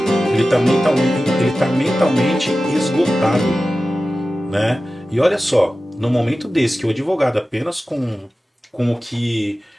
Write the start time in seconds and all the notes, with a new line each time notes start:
0.06 G2 D3 F3 B3 F4 G4
0.25 F3 B3 F4 G4
0.35 F3 B3 F4 G4
0.55 F3 B3 F4 G4
0.66 G2 D3 F3 B3 F4 G4
0.85 F3 B3 F4 G4
0.96 D3 F#3 C4 D4 A4
1.15 C4 D4 A4
1.26 D3 F#3 C4 D4 A4
1.45 C4 D4 A4
1.55 F#3 C4 D4 A4
1.75 C4 D4 A4
1.86 D3 F#3 C4 D4 A4
2.05 C4 D4 A4
2.16 D3 F#3 C4 D4 A4
2.34 C4 D4 A4
2.46 D3 F#3 C4 D4 A4
2.64 C4 D4 A4
2.75 F#3 C4 D4 A4
2.94 C4 D4 A4
3.05 D3 F#3 C4 D4 A4
3.24 C4 D4 A4
3.32 G2 D3
3.37 F3 B3 D4
3.42 G4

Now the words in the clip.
Ele está mentalmente, ele tá mentalmente esgotado, né? E olha só, no momento desse que o advogado apenas com, com o que